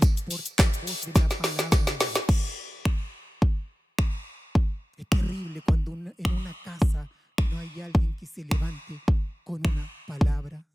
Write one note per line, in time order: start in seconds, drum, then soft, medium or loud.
0.02 kick loud
0.02 closed hi-hat medium
0.02 tambourine medium
0.02 shaker medium
0.17 closed hi-hat medium
0.17 shaker medium
0.31 open hi-hat medium
0.31 tambourine medium
0.31 shaker medium
0.46 closed hi-hat medium
0.46 tambourine soft
0.46 shaker medium
0.59 kick loud
0.59 snare loud
0.59 clap loud
0.59 closed hi-hat medium
0.59 tambourine medium
0.59 shaker medium
0.74 closed hi-hat medium
0.74 shaker medium
0.87 open hi-hat medium
0.87 tambourine soft
0.87 shaker medium
1.02 closed hi-hat medium
1.02 shaker medium
1.16 kick loud
1.16 snare medium
1.16 closed hi-hat medium
1.16 tambourine soft
1.16 shaker medium
1.31 snare medium
1.31 closed hi-hat soft
1.31 tambourine soft
1.31 shaker medium
1.44 snare medium
1.44 open hi-hat medium
1.44 tambourine medium
1.44 shaker medium
1.59 snare medium
1.59 closed hi-hat medium
1.59 tambourine soft
1.59 shaker medium
1.72 kick loud
1.72 snare medium
1.72 closed hi-hat medium
1.72 tambourine medium
1.72 shaker medium
1.87 snare medium
1.87 closed hi-hat medium
1.87 tambourine soft
1.87 shaker medium
2.00 snare loud
2.00 open hi-hat medium
2.00 shaker medium
2.15 snare loud
2.15 shaker medium
2.29 kick loud
2.29 crash medium
2.85 finger snap loud
2.85 kick loud
3.42 kick loud
3.99 finger snap loud
3.99 kick loud
4.55 kick loud
5.12 finger snap loud
5.12 kick loud
5.68 kick loud
6.25 finger snap loud
6.25 kick loud
6.82 kick loud
7.38 finger snap loud
7.38 kick loud
7.95 kick loud
8.51 finger snap loud
8.51 kick loud
9.08 kick loud
9.65 finger snap loud
9.65 kick loud
10.21 kick loud